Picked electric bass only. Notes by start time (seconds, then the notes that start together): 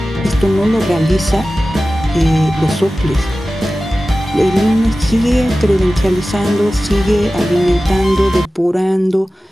Already playing: A#1
0.33 G1
0.64 G1
0.81 G1
1.10 G1
1.28 G1
1.57 G1
1.75 D2
2.04 G1
2.21 G1
2.50 G1
2.68 G2
2.98 G1
3.15 B1
3.44 G1
3.62 G1
3.92 G1
4.09 G1
4.38 G1
4.56 G1
4.85 G1
5.03 G1
5.32 G1
5.49 D2
5.78 G1
5.96 G1
6.27 G1
6.45 G2
6.74 G1
6.91 B1
7.21 G1
7.38 G1
7.68 B1
7.85 C2
8.15 C2
8.33 C2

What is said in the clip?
Esto no lo realiza eh, los soples. el INE sigue credencializando, sigue alimentando, depurando,